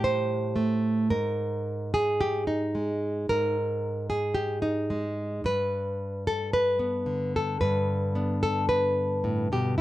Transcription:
0.00 1.11 A2 medium
0.00 1.14 G3 soft
0.00 0.57 G4 loud
0.00 1.10 C5 medium
0.56 1.08 A3 medium
1.10 3.25 G#2 medium
1.10 1.93 A#4 medium
1.94 2.75 G#4 loud
2.21 2.47 G4 loud
2.47 3.56 D#4 medium
2.75 3.26 G#3 medium
3.29 5.42 G#2 medium
3.29 4.09 A#4 loud
4.10 4.91 G#4 loud
4.35 4.62 G4 loud
4.62 5.44 D#4 medium
4.90 5.41 G#3 medium
5.44 7.57 G2 medium
5.44 6.26 B4 loud
6.27 6.53 A4 loud
6.53 7.34 B4 loud
6.79 7.57 B3 soft
7.06 9.78 D3 medium
7.36 7.60 A4 medium
7.61 9.76 G2 medium
7.61 8.42 B4 medium
8.15 9.76 B3 soft
8.15 9.76 D4 soft
8.43 8.68 A4 medium
8.69 9.51 B4 medium
9.24 9.51 A2 medium
9.52 9.79 B2 medium
9.52 9.77 G4 medium

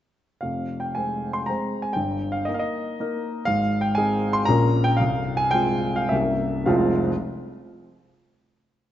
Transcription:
0.41 0.95 F1 soft
0.41 0.95 F2 soft
0.41 0.82 F5 medium
0.80 0.95 G5 medium
0.95 1.45 G#3 soft
0.95 1.45 C4 soft
0.95 1.45 C5 soft
0.95 1.35 G#5 medium
1.33 1.47 C6 medium
1.46 1.93 G#3 soft
1.46 1.93 C4 soft
1.46 1.93 C5 soft
1.46 1.84 A#5 medium
1.82 1.95 G#5 medium
1.93 2.45 G1 soft
1.93 2.45 G2 soft
1.93 2.32 G5 medium
2.32 2.46 F5 medium
2.45 2.95 A#3 soft
2.45 2.95 D#4 soft
2.45 2.95 A#4 soft
2.45 2.53 D#5 medium
2.54 2.61 F5 medium
2.59 3.45 D#5 medium
3.00 3.43 A#3 soft
3.00 3.43 D#4 soft
3.00 3.43 A#4 medium
3.45 3.95 G#1 soft
3.45 3.95 G#2 medium
3.45 3.83 F5 medium
3.81 3.95 G5 medium
3.95 4.44 C4 soft
3.95 4.45 D#4 soft
3.95 4.45 G#4 medium
3.95 4.34 G#5 medium
4.33 4.47 C6 medium
4.45 4.98 A#1 medium
4.45 4.98 A#2 medium
4.45 4.95 A#3 soft
4.45 4.96 C#4 soft
4.45 4.96 F4 soft
4.45 4.85 A#5 loud
4.84 4.98 G5 medium
4.97 5.52 C1 medium
4.97 5.52 C2 medium
4.97 5.38 F5 medium
5.37 5.53 G#5 medium
5.51 6.08 G#3 soft
5.51 6.08 C4 soft
5.51 6.08 F4 medium
5.51 5.96 G5 medium
5.96 6.11 F5 medium
6.09 6.68 C1 medium
6.09 6.65 C2 medium
6.09 6.65 A#3 soft
6.09 6.66 C#4 soft
6.09 6.66 G4 soft
6.09 6.68 E5 medium
6.66 6.99 F1 medium
6.66 6.99 C2 medium
6.66 6.99 F3 medium
6.66 6.99 G#3 medium
6.66 6.99 C4 medium
6.66 7.00 F4 medium
6.66 6.99 F5 medium

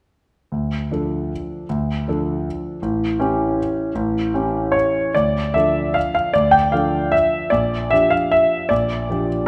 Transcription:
0.52 0.90 D2 soft
0.91 1.66 F3 soft
0.91 1.66 D4 soft
0.91 1.66 A4 soft
1.69 2.06 D2 soft
2.08 2.79 F3 soft
2.08 2.79 D4 soft
2.08 2.80 A4 soft
2.82 3.18 A1 medium
3.19 3.91 E3 soft
3.19 3.91 C#4 soft
3.19 3.92 G4 soft
3.95 4.32 A1 soft
4.34 5.12 E3 soft
4.34 5.12 C#4 soft
4.34 5.12 G4 soft
4.72 5.15 C#5 medium
5.14 5.54 D2 soft
5.14 5.55 D5 medium
5.54 6.31 F3 soft
5.54 6.31 D4 soft
5.54 6.31 A4 soft
5.54 5.95 E5 medium
5.94 6.13 F5 medium
6.15 6.34 F5 medium
6.33 6.72 D2 soft
6.33 6.53 D5 medium
6.51 6.72 G5 medium
6.72 7.49 F3 soft
6.72 7.49 D4 soft
6.72 7.49 A4 soft
6.72 7.13 F5 medium
7.12 7.52 E5 medium
7.50 7.91 A#1 soft
7.50 7.91 D5 medium
7.91 8.67 F3 soft
7.91 8.67 D4 soft
7.91 8.67 G4 soft
7.91 8.12 E5 medium
8.10 8.32 F5 medium
8.31 8.71 E5 medium
8.69 9.08 A#1 soft
8.69 9.28 D5 medium
9.09 9.47 F3 soft
9.09 9.47 D4 soft
9.09 9.47 G4 soft

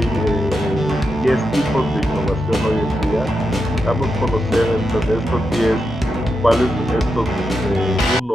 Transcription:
0.00 0.23 D2 medium
0.00 1.25 D3 medium
0.00 1.02 D4 medium
0.00 kick medium
0.00 floor tom medium
0.15 mid tom medium
0.27 0.47 D2 medium
0.27 0.77 A3 medium
0.27 kick medium
0.52 0.72 D2 medium
0.52 1.76 F#4 medium
0.52 snare medium
0.52 floor tom medium
0.76 0.97 D3 medium
0.76 1.52 A3 medium
0.89 floor tom medium
1.02 1.23 D2 medium
1.02 2.28 D4 medium
1.02 kick medium
1.26 1.47 A2 medium
1.26 2.01 D3 medium
1.26 floor tom medium
1.52 1.73 D3 medium
1.52 2.27 A3 medium
1.52 snare medium
1.66 floor tom medium
1.77 1.97 D2 medium
1.77 2.51 F#4 medium
2.03 2.23 D2 medium
2.03 3.26 D3 medium
2.03 kick medium
2.03 floor tom medium
2.16 mid tom medium
2.27 2.48 D2 medium
2.27 2.77 A3 medium
2.27 kick medium
2.52 2.93 D2 medium
2.52 3.78 F#4 medium
2.52 snare medium
2.52 floor tom medium
2.77 3.52 A3 medium
2.90 floor tom medium
3.02 3.23 D2 medium
3.02 3.78 D4 medium
3.02 kick medium
3.27 3.48 A2 medium
3.27 3.78 D3 medium
3.27 floor tom medium
3.40 mid tom medium
3.52 3.72 B1 medium
3.52 4.27 A3 medium
3.52 snare medium
3.52 mid tom medium
3.65 floor tom medium
3.78 3.98 A1 medium
3.78 4.01 A2 medium
3.78 kick medium
3.78 mid tom medium
4.02 4.23 A1 medium
4.02 5.27 A2 medium
4.02 floor tom medium
4.15 mid tom medium
4.27 4.48 A1 medium
4.27 4.77 B3 medium
4.27 kick medium
4.52 4.73 A1 medium
4.52 5.75 E4 medium
4.52 snare medium
4.52 floor tom medium
4.78 4.98 A2 medium
4.78 5.50 B3 medium
4.90 floor tom medium
5.02 5.23 A1 medium
5.02 6.02 C#4 medium
5.02 kick medium
5.27 5.47 E2 medium
5.27 6.02 E3 medium
5.27 floor tom medium
5.51 5.72 A2 medium
5.51 6.02 B3 medium
5.51 snare medium
5.64 floor tom medium
5.76 5.97 A1 medium
5.76 6.02 E4 medium
6.01 6.22 B1 medium
6.01 7.26 B2 medium
6.01 kick loud
6.01 floor tom medium
6.14 mid tom medium
6.26 6.47 B1 medium
6.26 6.75 A3 medium
6.26 kick medium
6.51 6.91 B1 medium
6.51 7.75 F#4 medium
6.51 snare medium
6.51 floor tom medium
6.77 7.50 A3 medium
6.88 floor tom medium
7.01 7.21 B1 medium
7.01 8.01 D#4 medium
7.01 kick loud
7.26 7.46 F#2 medium
7.26 8.01 F#3 medium
7.26 floor tom medium
7.38 mid tom medium
7.50 7.71 B1 medium
7.50 8.01 A3 medium
7.50 snare medium
7.50 mid tom medium
7.62 floor tom medium
7.75 7.95 F#2 medium
7.75 8.01 F#4 medium
7.75 mid tom medium
7.99 8.19 E1 medium
7.99 8.20 E3 loud
7.99 8.20 G3 loud
7.99 8.20 B3 loud
7.99 8.20 E4 medium
7.99 kick loud
7.99 crash loud

